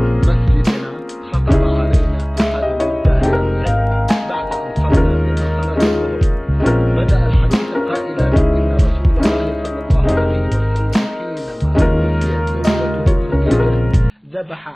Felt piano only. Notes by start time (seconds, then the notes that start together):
Already playing: A#3 C4 C#4 F4 G#4 A#4
1.47 G#3 C#4 D#4
1.52 E4 G#4
2.37 G#4 E5
2.62 G4 D#5
2.80 E4 C#5 D#5
3.05 G4 D#5
3.19 G#3 C4 D#4 G5
3.24 G4 A4
3.33 A#4
3.65 F5
3.91 F5
4.09 G#5
4.34 A#5
4.51 A#5
4.90 G#3 C#4 D#4
4.95 F4 A#4
5.75 G#3 C#4 D#4
5.81 F4 G#4
6.60 G#3 C4 C#4
6.65 F4 A#4
7.50 C4 G#4
7.75 C#4 A#4
7.93 F4 C#5
8.18 D#4 C5
8.32 G#3 C#4 D#4
8.37 E4 G#4
9.18 G#3 C#4 D#4
9.23 E4 G#4
10.04 G#3 C4 D#4
10.09 G4 G#4
10.17 A#4
11.75 G#3 C#4 D#4
11.80 F4 A#4
12.64 G4 D#5
13.07 F4 C#5
13.32 C#4 A#4
13.46 G#3 C4 C#4
13.51 F4 G#4
13.60 A#4